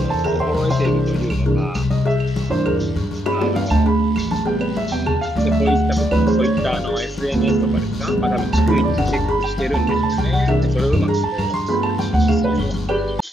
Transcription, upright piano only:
0.00 0.81 E3 medium
0.00 0.82 A#3 medium
0.00 0.82 D4 medium
0.00 0.22 C5 medium
0.00 0.22 E5 medium
0.00 0.22 G5 medium
0.00 0.22 C6 loud
0.10 0.25 A4 medium
0.10 0.25 A5 loud
0.25 0.40 A#4 medium
0.25 0.39 E5 medium
0.25 0.39 G5 medium
0.25 0.40 A#5 medium
0.40 0.68 C5 medium
0.40 0.68 E5 medium
0.40 0.68 G5 medium
0.40 0.68 C6 loud
0.70 1.12 C5 medium
0.70 1.12 E5 medium
0.70 1.12 G5 medium
0.70 1.12 C6 medium
0.85 1.28 E3 medium
0.85 1.28 A#3 soft
0.85 1.29 D4 medium
1.46 1.59 E3 medium
1.46 1.59 A#3 medium
1.46 1.60 D4 medium
1.90 2.05 D#5 medium
2.06 2.48 E5 loud
2.50 2.93 E3 medium
2.50 2.93 A#3 medium
2.50 2.94 D4 medium
2.50 2.65 C5 loud
2.66 2.75 A#4 medium
3.26 3.40 B5 loud
3.40 3.61 F3 medium
3.40 3.61 A3 medium
3.40 3.61 B3 medium
3.40 3.56 D5 medium
3.56 3.71 F5 loud
3.71 3.86 A5 loud
3.86 4.28 B5 loud
4.31 4.46 A5 loud
4.45 4.66 C3 medium
4.45 4.67 G3 medium
4.45 4.67 B3 medium
4.45 4.61 G5 medium
4.61 4.76 B4 medium
4.77 4.91 E5 medium
4.91 5.05 C3 medium
4.91 5.05 G3 soft
4.91 5.05 B3 medium
4.91 5.06 G5 loud
5.07 5.21 A5 loud
5.21 5.36 F5 loud
5.37 5.52 D5 medium
5.52 5.66 E5 medium
5.67 5.95 F#5 loud
5.97 6.12 D5 medium
6.11 6.32 E3 medium
6.11 6.32 F#3 medium
6.11 6.32 C4 medium
6.11 6.27 B4 loud
6.27 6.42 C5 medium
6.42 6.57 C#5 loud
6.58 6.72 D5 medium
6.72 7.44 F5 medium
7.32 7.75 F3 medium
7.32 7.76 A3 medium
7.32 7.76 B3 medium
8.08 8.51 C3 medium
8.08 8.51 G3 medium
8.08 8.51 B3 medium
8.23 8.37 F#5 loud
8.38 8.53 G5 medium
8.53 8.68 A5 loud
8.67 8.88 E3 medium
8.67 8.88 F#3 medium
8.67 8.88 C4 medium
8.67 8.83 B5 loud
8.84 8.98 D5 medium
8.99 9.13 F#5 medium
9.13 9.28 A5 loud
9.24 9.26 A#5 medium
9.29 9.43 B5 loud
9.44 9.58 G5 loud
9.59 9.73 F5 medium
9.73 9.93 F3 medium
9.73 9.94 A3 medium
9.73 9.94 B3 medium
9.73 9.88 A5 loud
9.89 10.03 B5 loud
10.03 10.18 A5 loud
10.18 10.33 G5 medium
10.33 10.48 F#5 medium
10.47 10.68 E3 medium
10.47 10.68 A#3 medium
10.47 10.69 D4 medium
10.47 10.58 E5 medium
10.93 11.07 E3 medium
10.93 11.07 A#3 soft
10.93 11.07 D4 medium
11.09 11.23 A#5 loud
11.23 11.38 A5 loud
11.39 11.53 A#5 loud
11.54 11.68 C6 loud
11.68 12.85 F3 medium
11.68 12.85 A3 medium
11.68 12.86 B3 medium
11.68 11.84 B5 loud
11.83 11.98 A5 medium
11.99 12.14 G5 loud
12.14 12.28 F#5 loud
12.29 12.44 F5 medium
12.44 12.53 B4 loud
12.89 13.17 G4 medium
12.89 13.17 B4 medium
12.89 13.17 D5 medium
12.89 13.17 G5 loud

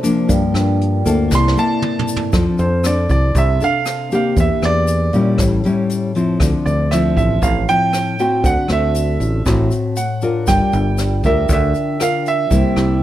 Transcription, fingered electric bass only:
0.29 0.41 G2 medium
0.54 1.02 G2 loud
1.06 1.30 D2 medium
1.32 1.55 C2 loud
2.33 2.45 F2 medium
2.59 3.06 F2 medium
3.10 3.33 C2 loud
3.35 3.59 C2 medium
4.37 4.49 E2 medium
4.62 5.10 E2 loud
5.13 5.37 A#2 medium
5.39 5.62 A1 loud
6.40 6.52 D2 loud
6.66 7.13 D2 loud
7.16 7.40 A1 medium
7.42 7.66 A1 loud
8.44 8.56 D2 loud
8.70 9.17 D2 loud
9.20 9.44 A1 medium
9.46 9.70 A1 loud
10.48 10.60 G1 medium
10.73 11.20 G1 loud
11.24 11.47 D2 medium
11.49 11.73 D2 medium
12.51 12.63 C2 medium
12.77 13.02 C2 loud

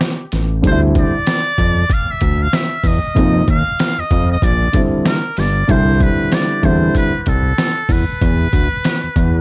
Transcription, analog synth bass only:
0.33 0.66 A1 medium
0.64 1.05 D2 loud
1.58 1.85 F2 loud
2.22 2.48 D2 loud
2.84 2.99 E2 medium
3.17 3.43 F2 loud
3.48 3.63 D#2 medium
3.98 4.03 F2 soft
4.11 4.37 F2 loud
4.42 4.69 A#1 loud
5.38 5.64 G1 medium
5.69 6.10 C2 loud
6.64 6.90 E2 medium
7.27 7.53 C2 loud
7.89 8.05 E2 medium
8.22 8.48 E2 loud
8.53 8.68 D2 medium
9.04 9.09 E2 medium
9.16 9.40 E2 loud

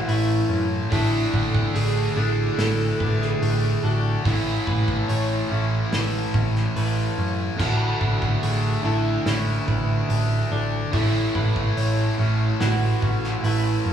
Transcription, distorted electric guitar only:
0.00 0.90 A2 medium
0.00 0.92 E3 medium
0.00 0.93 A3 loud
0.90 2.13 D3 medium
0.90 2.17 A3 loud
0.90 2.14 D4 loud
2.15 4.23 D3 medium
2.15 4.25 A3 loud
2.15 4.22 D4 medium
4.23 5.52 A2 medium
4.23 5.51 E3 medium
4.23 5.48 A3 medium
5.49 7.57 A2 medium
5.49 7.59 E3 medium
5.49 7.59 A3 loud
7.57 8.81 D3 medium
7.57 8.84 A3 medium
7.57 8.82 D4 medium
8.83 10.92 D3 medium
8.83 10.93 A3 medium
8.83 10.90 D4 loud
10.92 12.21 A2 medium
10.92 12.19 E3 medium
10.92 12.17 A3 medium
12.18 13.93 A2 medium
12.18 13.93 E3 medium
12.18 13.93 A3 loud

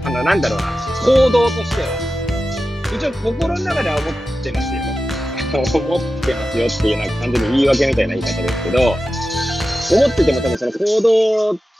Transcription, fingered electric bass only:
0.00 0.21 E1 medium
0.31 0.78 E1 medium
0.88 1.11 E1 medium
1.16 1.39 E2 loud
1.45 1.68 E2 loud
1.72 1.95 E1 medium
2.01 2.24 F1 medium
2.29 2.52 G1 loud
2.58 3.04 G1 medium
3.14 3.37 G1 medium
3.42 3.71 G2 loud
3.70 4.16 G1 medium
4.27 4.50 B1 medium
4.55 4.78 C2 medium
4.83 5.29 C2 medium
5.40 5.68 D2 medium
5.67 5.98 C3 loud
5.97 6.19 C2 medium
6.23 6.47 C2 loud
6.53 6.76 G1 medium
6.80 7.03 A1 loud
7.09 7.55 A1 medium
7.65 7.88 C2 medium
7.93 8.16 A2 loud
8.21 8.67 A1 loud
8.77 9.24 E1 loud
9.34 9.80 E1 medium
9.89 10.13 E1 medium
10.17 10.41 E2 loud
10.46 10.55 E2 medium

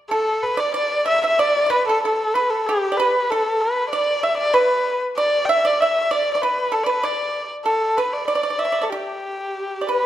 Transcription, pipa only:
0.11 0.56 A4 medium
0.57 0.73 D5 medium
0.74 1.04 D5 medium
1.06 1.21 E5 medium
1.24 1.39 E5 medium
1.39 1.65 D5 medium
1.66 1.86 B4 medium
1.66 1.71 D5 soft
1.89 2.03 A4 medium
2.05 2.34 A4 medium
2.35 2.65 B4 medium
2.69 2.91 G4 medium
2.92 2.99 D5 medium
3.00 3.28 B4 medium
3.32 3.69 A4 medium
3.69 3.89 G4 medium
3.93 4.22 D5 medium
4.23 4.52 E5 medium
4.54 4.98 B4 medium
5.18 5.46 D5 medium
5.49 5.63 E5 medium
5.65 5.78 D5 medium
5.82 6.09 E5 medium
6.11 6.33 D5 medium
6.35 6.41 D5 soft
6.43 6.70 B4 medium
6.72 6.86 A4 medium
6.86 7.01 B4 medium
7.03 7.46 D5 medium
7.66 7.94 A4 medium
7.98 8.26 B4 medium
8.28 8.34 D5 medium
8.35 8.42 D5 soft
8.43 8.49 D5 medium
8.50 8.56 D5 soft
8.59 8.64 D5 soft
8.65 8.71 D5 soft
8.72 8.79 D5 medium
8.81 8.87 D5 soft
8.92 9.86 G4 medium
9.81 9.89 D5 soft
9.89 10.05 B4 medium

